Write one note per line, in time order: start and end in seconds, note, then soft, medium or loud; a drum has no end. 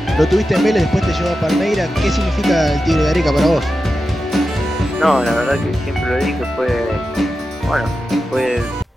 0.00 0.55 F#3 medium
0.00 0.78 A3 medium
0.00 0.54 D4 medium
0.07 0.46 D2 loud
0.07 0.31 D3 medium
0.07 0.29 F#3 medium
0.07 0.31 A3 medium
0.07 0.32 D4 medium
0.07 0.32 E4 medium
0.07 0.56 A5 loud
0.07 kick loud
0.07 ride loud
0.31 0.42 F#3 medium
0.31 0.43 A3 medium
0.31 0.43 D4 medium
0.31 0.41 E4 medium
0.31 ride medium
0.43 0.53 A3 soft
0.43 0.54 D4 medium
0.43 0.54 E4 medium
0.53 0.93 D2 medium
0.53 0.77 D3 medium
0.53 0.75 F#3 medium
0.53 0.77 A3 medium
0.53 0.78 D4 medium
0.53 0.78 E4 medium
0.53 0.98 F#5 loud
0.53 snare loud
0.53 ride loud
0.53 tambourine medium
0.77 0.89 F#3 medium
0.77 0.90 A3 medium
0.77 0.89 D4 medium
0.77 0.88 E4 medium
0.77 kick medium
0.77 ride medium
0.89 1.14 A3 soft
0.89 1.13 D4 medium
0.89 1.12 E4 medium
1.02 1.60 D2 loud
1.02 1.72 D4 medium
1.02 1.68 E5 medium
1.02 kick loud
1.02 ride loud
1.13 1.24 A3 soft
1.13 1.25 D4 medium
1.13 1.25 E4 medium
1.24 1.47 F#3 medium
1.24 1.48 A3 medium
1.24 1.48 D4 medium
1.24 1.49 E4 medium
1.24 ride medium
1.48 1.72 D3 medium
1.48 1.70 F#3 medium
1.48 1.72 A3 medium
1.48 1.72 D4 medium
1.48 1.73 E4 loud
1.48 snare loud
1.48 ride loud
1.48 tambourine loud
1.71 1.92 B1 loud
1.71 1.84 F#3 medium
1.71 1.84 A3 medium
1.71 1.83 D4 medium
1.71 1.82 E4 medium
1.71 ride medium
1.83 1.96 A3 soft
1.83 1.96 D4 soft
1.83 1.95 E4 medium
1.95 2.35 C2 loud
1.95 2.19 C3 medium
1.95 2.17 E3 loud
1.95 2.19 G3 medium
1.95 2.19 C4 medium
1.95 2.20 E4 loud
1.95 2.40 E5 loud
1.95 kick loud
1.95 crash loud
2.19 2.31 E3 medium
2.19 2.32 G3 medium
2.19 2.31 C4 medium
2.19 2.30 E4 medium
2.19 ride medium
2.31 2.43 G3 medium
2.31 2.44 C4 medium
2.31 2.43 E4 medium
2.43 2.81 C2 loud
2.43 2.67 C3 medium
2.43 2.64 E3 medium
2.43 2.65 G3 medium
2.43 2.66 C4 medium
2.43 2.67 E4 medium
2.43 2.87 F#5 loud
2.43 snare loud
2.43 ride loud
2.43 tambourine medium
2.65 2.78 E3 medium
2.65 2.78 G3 medium
2.65 2.78 C4 medium
2.65 2.76 E4 medium
2.65 kick medium
2.65 ride medium
2.78 3.03 G3 soft
2.78 3.01 C4 medium
2.78 3.00 E4 medium
2.89 3.48 C2 loud
2.89 3.60 C4 medium
2.89 3.14 E5 loud
2.89 kick loud
2.89 ride loud
3.01 3.13 G3 soft
3.01 3.14 C4 medium
3.01 3.13 E4 medium
3.13 3.35 E3 medium
3.13 3.36 G3 medium
3.13 3.37 C4 medium
3.13 3.37 E4 medium
3.13 3.58 C5 loud
3.13 ride medium
3.36 3.60 C3 medium
3.36 3.58 E3 medium
3.36 3.59 G3 medium
3.36 3.60 C4 medium
3.36 3.61 E4 medium
3.36 snare loud
3.36 ride loud
3.36 tambourine loud
3.59 3.80 C#2 loud
3.59 3.72 E3 medium
3.59 3.72 G3 medium
3.59 3.71 C4 medium
3.59 3.70 E4 medium
3.59 5.22 D5 loud
3.59 ride medium
3.71 3.84 G3 soft
3.71 3.84 C4 medium
3.71 3.84 E4 soft
3.83 4.23 D2 loud
3.83 4.05 D3 medium
3.83 4.06 A3 medium
3.83 4.07 D4 loud
3.83 4.08 F#4 medium
3.83 kick loud
3.83 ride loud
4.06 4.19 D3 medium
4.06 4.19 A3 medium
4.06 4.18 D4 medium
4.06 4.17 F#4 medium
4.06 kick medium
4.06 ride medium
4.18 4.30 A3 medium
4.18 4.30 D4 medium
4.18 4.31 F#4 medium
4.30 4.70 D2 loud
4.30 4.52 D3 medium
4.30 4.54 A3 medium
4.30 4.54 D4 loud
4.30 4.55 F#4 medium
4.30 snare loud
4.30 ride loud
4.30 tambourine medium
4.34 4.44 F#4 medium
4.47 4.60 A4 medium
4.54 4.66 D3 medium
4.54 4.67 A3 medium
4.54 4.67 D4 medium
4.54 4.64 F#4 medium
4.54 kick medium
4.54 ride medium
4.59 4.85 B4 medium
4.66 4.91 A3 soft
4.66 4.89 D4 soft
4.66 4.88 F#4 medium
4.80 5.37 D2 medium
4.80 5.49 D4 medium
4.80 4.92 E5 medium
4.80 kick loud
4.80 snare medium
4.89 5.01 A3 medium
4.89 5.02 D4 medium
4.89 5.02 F#4 medium
4.89 5.03 D5 medium
5.01 5.24 D3 medium
5.01 5.25 A3 medium
5.01 5.25 D4 medium
5.01 5.26 F#4 medium
5.01 high tom medium
5.06 5.30 E5 medium
5.14 high tom medium
5.25 5.48 D3 medium
5.25 5.49 A3 medium
5.25 5.49 D4 medium
5.25 5.50 F#4 loud
5.25 5.62 D5 loud
5.25 mid tom medium
5.25 tambourine loud
5.49 5.69 A1 loud
5.49 5.61 D3 medium
5.49 5.61 A3 medium
5.49 5.62 D4 medium
5.49 5.60 F#4 medium
5.49 floor tom loud
5.61 5.73 A3 soft
5.61 5.74 D4 soft
5.61 5.73 F#4 medium
5.61 floor tom loud
5.73 6.50 D2 loud
5.73 5.95 D3 medium
5.73 5.96 A3 medium
5.73 5.97 D4 loud
5.73 5.98 F#4 loud
5.73 kick loud
5.73 open hi-hat medium
5.85 tambourine soft
5.96 6.08 D3 medium
5.96 6.09 A3 medium
5.96 6.09 D4 medium
5.96 6.07 F#4 medium
5.96 6.42 F#5 loud
5.96 kick medium
5.96 tambourine medium
6.08 6.20 A3 soft
6.08 6.21 D4 medium
6.08 6.20 F#4 medium
6.20 6.42 D3 medium
6.20 6.43 A3 medium
6.20 6.44 D4 medium
6.20 6.45 F#4 medium
6.20 snare loud
6.20 open hi-hat medium
6.20 tambourine medium
6.43 6.55 D3 medium
6.43 6.56 A3 medium
6.43 6.56 D4 medium
6.43 6.55 F#4 medium
6.43 6.68 E5 medium
6.43 tambourine medium
6.56 6.67 A3 soft
6.56 6.68 D4 soft
6.56 6.67 F#4 medium
6.66 7.07 D2 medium
6.66 6.79 D3 soft
6.66 6.80 A3 medium
6.66 6.79 D4 medium
6.66 6.91 D5 loud
6.66 kick loud
6.66 open hi-hat soft
6.66 tambourine soft
6.70 6.77 F#4 medium
6.79 7.04 A3 soft
6.79 7.03 D4 soft
6.79 7.01 F#4 medium
6.89 7.62 A3 medium
6.89 7.15 E5 medium
6.89 kick medium
7.03 7.14 A3 soft
7.03 7.15 D4 medium
7.03 7.14 F#4 soft
7.03 tambourine soft
7.14 7.54 D2 loud
7.14 7.38 D3 medium
7.14 7.39 A3 medium
7.14 7.39 D4 medium
7.14 7.39 F#4 medium
7.14 7.58 D5 medium
7.14 snare loud
7.14 open hi-hat medium
7.14 tambourine medium
7.39 7.62 D3 medium
7.39 7.63 A3 medium
7.39 7.63 D4 medium
7.39 7.64 F#4 medium
7.39 tambourine medium
7.51 tambourine medium
7.61 8.40 A#1 loud
7.61 7.86 A#2 medium
7.61 7.84 D3 medium
7.61 7.86 A#3 medium
7.61 7.87 D4 medium
7.61 7.87 F4 medium
7.61 8.52 A#4 medium
7.61 kick loud
7.61 open hi-hat medium
7.75 tambourine soft
7.85 7.97 D3 medium
7.85 7.98 A#3 medium
7.85 7.97 D4 medium
7.85 7.95 F4 medium
7.85 kick medium
7.85 tambourine medium
7.96 8.08 A#3 soft
7.96 8.09 D4 medium
7.96 8.09 F4 soft
8.09 8.21 A#2 medium
8.09 8.21 D3 medium
8.09 8.21 A#3 medium
8.09 8.22 D4 medium
8.09 8.20 F4 medium
8.09 snare loud
8.09 open hi-hat medium
8.09 tambourine medium
8.21 8.32 A#3 soft
8.21 8.33 D4 medium
8.21 8.33 F4 medium
8.32 8.44 D3 medium
8.32 8.45 A#3 medium
8.32 8.45 D4 medium
8.32 8.44 F4 medium
8.32 8.48 A5 medium
8.32 tambourine medium
8.45 8.56 A#3 soft
8.45 8.57 D4 medium
8.45 8.56 F4 medium
8.45 8.57 E5 medium
8.56 8.82 A#1 loud
8.56 8.68 D3 medium
8.56 8.69 A#3 medium
8.56 8.68 D4 medium
8.56 8.67 F4 medium
8.56 8.73 D5 medium
8.56 kick loud
8.56 open hi-hat medium
8.56 tambourine soft
8.68 8.82 A#3 soft
8.68 8.82 D4 medium
8.68 8.82 F4 medium
8.68 8.81 B4 medium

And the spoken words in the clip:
Lo tuviste en Vélez, después te llevó a Palmeira, ¿qué significa el Tigre Gareca para vos? No, la verdad que siempre lo dije, fue, bueno, fue